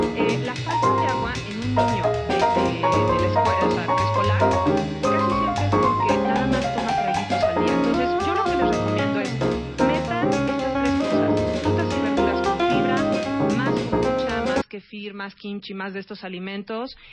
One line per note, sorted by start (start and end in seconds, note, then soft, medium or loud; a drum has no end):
0.02 0.11 D#2 medium
0.02 ride medium
0.11 0.19 C#2 medium
0.19 0.28 A#1 medium
0.19 0.29 F3 medium
0.19 0.28 A#3 medium
0.19 0.29 D#4 medium
0.19 0.29 G#4 medium
0.28 0.43 C2 medium
0.28 hi-hat pedal soft
0.28 ride medium
0.44 muted upright bass stroke soft
0.44 ride soft
0.55 0.81 A#1 medium
0.55 ride medium
0.69 0.70 A5 medium
0.69 0.82 A#5 medium
0.69 ride medium
0.82 1.07 G#1 medium
0.82 1.21 G3 medium
0.82 1.21 C4 medium
0.82 1.22 F4 soft
0.82 1.21 A#4 medium
0.82 0.98 C6 medium
0.82 hi-hat pedal medium
0.98 1.22 A#5 medium
0.98 ride soft
1.08 1.17 A#1 medium
1.08 ride medium
1.17 1.25 G#1 medium
1.24 1.34 D#1 medium
1.24 kick medium
1.34 1.60 A1 loud
1.34 hi-hat pedal medium
1.34 ride medium
1.51 ride soft
1.61 1.87 G#1 medium
1.61 ride medium
1.76 2.02 A#4 medium
1.76 2.02 D#5 medium
1.76 2.01 F5 medium
1.76 2.01 A#5 medium
1.76 snare soft
1.88 2.12 A#1 loud
1.88 hi-hat pedal medium
1.88 ride medium
2.03 2.28 G#4 medium
2.03 2.28 D#5 medium
2.03 2.28 F5 medium
2.03 2.28 G#5 medium
2.03 ride soft
2.13 2.39 D#2 medium
2.13 ride medium
2.29 2.40 G4 medium
2.29 2.40 G5 loud
2.29 snare soft
2.39 2.65 F2 loud
2.39 2.55 A#4 medium
2.39 2.56 D#5 medium
2.39 2.56 F5 medium
2.39 2.56 A#5 medium
2.39 hi-hat pedal soft
2.39 ride medium
2.48 snare soft
2.54 2.65 G3 medium
2.54 2.66 C4 medium
2.54 2.65 F4 medium
2.54 2.66 A#4 medium
2.54 snare soft
2.54 ride soft
2.65 2.92 A#2 medium
2.65 ride medium
2.83 3.07 C#5 medium
2.83 3.07 G#5 medium
2.83 3.07 A#5 medium
2.83 3.07 C#6 loud
2.92 3.18 G#2 medium
2.92 3.31 F3 medium
2.92 3.32 A#3 medium
2.92 3.32 D#4 medium
2.92 3.32 G#4 medium
2.92 hi-hat pedal medium
2.92 ride medium
3.07 3.34 C5 medium
3.07 3.33 C6 medium
3.07 kick medium
3.07 ride soft
3.19 3.44 G2 medium
3.19 ride medium
3.36 3.46 A#4 medium
3.36 3.46 D#5 medium
3.36 3.46 F5 medium
3.36 3.45 A#5 medium
3.45 3.71 F2 medium
3.45 3.62 C#5 medium
3.45 3.61 G#5 medium
3.45 3.61 A#5 medium
3.45 3.61 C#6 medium
3.45 hi-hat pedal medium
3.45 ride medium
3.61 3.71 F3 medium
3.61 3.71 A#3 medium
3.61 3.71 D#4 medium
3.61 3.71 G#4 medium
3.61 ride soft
3.71 3.97 A#2 medium
3.71 ride medium
3.88 4.13 C#5 medium
3.88 4.13 G#5 medium
3.88 4.13 A#5 medium
3.88 4.12 C#6 loud
3.98 4.24 G#2 medium
3.98 hi-hat pedal medium
3.98 ride medium
4.14 4.39 C5 medium
4.14 4.39 C6 medium
4.14 ride soft
4.24 4.50 G2 medium
4.24 ride medium
4.40 4.50 G3 medium
4.40 4.50 C4 medium
4.40 4.50 F4 medium
4.40 4.50 A#4 medium
4.40 4.51 D#5 medium
4.40 4.52 F5 medium
4.40 4.51 A#5 medium
4.40 ride soft
4.50 4.76 F2 medium
4.50 4.62 C#5 medium
4.50 4.62 G#5 medium
4.50 4.62 A#5 medium
4.50 4.62 C#6 loud
4.50 hi-hat pedal medium
4.50 ride medium
4.65 4.76 D#3 medium
4.65 4.76 G#3 medium
4.65 4.76 C#4 medium
4.65 4.76 G4 medium
4.65 ride soft
4.77 5.03 D#2 medium
4.77 ride medium
5.03 5.30 G#1 medium
5.03 5.42 G#3 medium
5.03 5.42 C#4 medium
5.03 5.42 G4 medium
5.03 5.42 C5 medium
5.03 5.19 D#6 loud
5.03 hi-hat pedal medium
5.03 ride medium
5.19 5.30 C6 medium
5.19 ride soft
5.29 5.55 A#1 medium
5.29 5.46 C#6 loud
5.29 ride medium
5.47 5.57 F5 medium
5.56 5.82 G1 loud
5.56 5.72 G#5 medium
5.56 hi-hat pedal medium
5.56 ride medium
5.72 5.82 F3 medium
5.72 5.82 A#3 medium
5.72 5.82 D#4 medium
5.72 5.82 G#4 medium
5.72 5.83 C#6 loud
5.72 ride soft
5.82 6.08 G#1 medium
5.82 5.98 C6 loud
5.82 ride medium
6.00 6.10 A#5 medium
6.08 6.34 C#2 medium
6.08 6.47 G#3 medium
6.08 6.48 C#4 medium
6.08 6.48 G4 medium
6.08 6.48 C5 medium
6.08 6.25 G#5 medium
6.08 hi-hat pedal medium
6.08 ride medium
6.25 6.35 G5 medium
6.36 6.61 C2 medium
6.36 6.51 G#5 loud
6.36 ride medium
6.51 6.62 C#5 medium
6.51 snare medium
6.61 6.87 C#2 loud
6.61 6.78 F5 medium
6.61 hi-hat pedal medium
6.61 ride medium
6.78 6.88 G#5 loud
6.78 snare soft
6.78 ride soft
6.88 7.13 D#2 medium
6.88 6.97 G5 loud
6.88 ride medium
6.98 7.06 F5 medium
7.08 7.15 G5 medium
7.13 7.39 G2 medium
7.13 7.31 G#5 loud
7.13 hi-hat pedal medium
7.13 ride medium
7.30 7.41 F5 medium
7.30 snare soft
7.30 ride medium
7.40 7.66 F2 medium
7.40 7.81 D#5 medium
7.40 ride medium
7.56 7.91 F3 medium
7.56 7.91 A#3 medium
7.56 7.92 D#4 medium
7.56 7.92 G#4 medium
7.66 7.92 C#2 loud
7.66 7.95 C#4 medium
7.66 hi-hat pedal soft
7.66 ride medium
7.83 ride soft
7.92 8.19 D#2 medium
7.92 8.21 F4 medium
7.92 ride medium
8.19 8.46 F2 medium
8.19 8.34 G4 medium
8.19 hi-hat pedal medium
8.19 ride medium
8.35 8.47 G4 medium
8.35 ride soft
8.45 8.72 C#2 medium
8.45 8.74 F4 medium
8.45 snare soft
8.45 ride soft
8.61 8.97 F3 medium
8.61 8.97 A#3 medium
8.61 8.97 D#4 medium
8.61 8.97 G#4 medium
8.61 kick medium
8.72 8.98 G#1 medium
8.72 8.98 D#4 medium
8.72 hi-hat pedal medium
8.72 ride medium
8.88 ride soft
8.98 9.14 A#1 medium
8.98 9.38 C#4 medium
8.98 ride soft
9.15 muted upright bass stroke soft
9.25 9.52 C2 medium
9.25 hi-hat pedal medium
9.25 ride medium
9.41 9.51 F3 medium
9.41 9.51 A#3 medium
9.41 9.51 D#4 medium
9.41 9.51 G#4 medium
9.41 snare soft
9.41 ride soft
9.51 9.78 C#2 medium
9.51 ride soft
9.78 10.05 D#2 medium
9.78 9.93 F3 medium
9.78 9.93 A#3 medium
9.78 10.04 C4 medium
9.78 9.93 D#4 medium
9.78 9.93 A#4 medium
9.78 hi-hat pedal soft
9.78 ride medium
9.94 snare soft
9.94 ride soft
10.05 10.31 A#1 medium
10.05 10.24 A#3 medium
10.05 ride medium
10.22 10.31 D#3 medium
10.22 10.31 G#3 medium
10.22 10.32 C4 medium
10.22 10.31 C#4 medium
10.22 10.32 G4 medium
10.32 10.47 C2 medium
10.32 10.47 C#4 medium
10.32 hi-hat pedal medium
10.32 ride medium
10.47 10.60 C#4 medium
10.47 muted upright bass stroke soft
10.47 ride soft
10.59 10.84 C#2 medium
10.59 10.74 C4 medium
10.59 ride medium
10.74 11.02 C#4 medium
10.74 kick soft
10.85 11.00 F2 medium
10.85 hi-hat pedal soft
10.85 ride medium
10.94 snare soft
11.00 11.54 D#4 medium
11.00 muted upright bass stroke soft
11.00 snare soft
11.00 ride soft
11.10 11.37 G#2 medium
11.10 11.25 E3 medium
11.10 11.26 A3 medium
11.10 11.26 D4 medium
11.10 11.26 G4 medium
11.10 ride soft
11.27 11.51 F3 medium
11.27 11.51 A#3 medium
11.27 11.51 D#4 medium
11.27 11.51 G#4 medium
11.37 11.64 D#2 medium
11.37 hi-hat pedal medium
11.37 ride medium
11.46 snare soft
11.53 snare soft
11.53 ride soft
11.63 11.90 G2 medium
11.63 12.04 F3 medium
11.63 12.04 A#3 medium
11.63 12.04 D#4 soft
11.63 12.04 G#4 medium
11.63 ride medium
11.79 ride soft
11.90 12.16 F2 medium
11.90 12.16 C#4 medium
11.90 hi-hat pedal soft
11.90 ride medium
12.06 ride soft
12.16 12.43 D#2 medium
12.16 12.56 G3 medium
12.16 12.57 C4 medium
12.16 12.32 F4 medium
12.16 12.57 F4 medium
12.16 12.57 A#4 medium
12.16 ride medium
12.33 12.43 F4 medium
12.44 12.69 C#2 medium
12.44 12.52 G4 medium
12.44 hi-hat pedal soft
12.44 ride medium
12.59 13.00 F4 medium
12.59 ride soft
12.70 12.96 A#1 medium
12.70 13.10 D#3 medium
12.70 13.10 G#3 medium
12.70 13.10 C#4 medium
12.70 13.10 G4 medium
12.70 ride medium
12.97 13.11 A1 medium
12.97 13.13 D#4 medium
12.97 hi-hat pedal soft
12.97 ride medium
13.12 13.24 D#4 medium
13.12 muted upright bass stroke soft
13.12 snare soft
13.12 ride soft
13.23 13.49 G#1 medium
13.23 13.64 C#4 medium
13.23 ride medium
13.40 13.49 D#3 medium
13.40 13.49 G#3 medium
13.40 13.49 C#4 medium
13.40 13.49 G4 medium
13.49 13.75 C2 medium
13.49 hi-hat pedal medium
13.49 ride medium
13.66 13.75 F3 medium
13.66 13.75 A#3 medium
13.66 13.76 D#4 medium
13.66 13.76 G#4 medium
13.66 ride soft
13.76 14.01 A#1 medium
13.76 snare soft
13.76 ride medium
13.92 14.02 F3 medium
13.92 14.02 A#3 medium
13.92 14.02 D#4 medium
13.92 14.02 G#4 medium
13.92 kick medium
14.01 14.28 C#2 medium
14.01 14.30 C4 medium
14.01 hi-hat pedal soft
14.01 ride medium
14.18 ride soft
14.29 14.55 D#2 medium
14.29 14.47 A#3 medium
14.29 ride soft
14.45 14.55 C4 medium
14.45 snare soft
14.55 14.62 F2 medium
14.55 14.62 G3 medium
14.55 14.62 C4 soft
14.55 14.62 C#4 medium
14.55 14.62 F4 soft
14.55 14.62 A#4 medium
14.55 hi-hat pedal soft
14.55 ride medium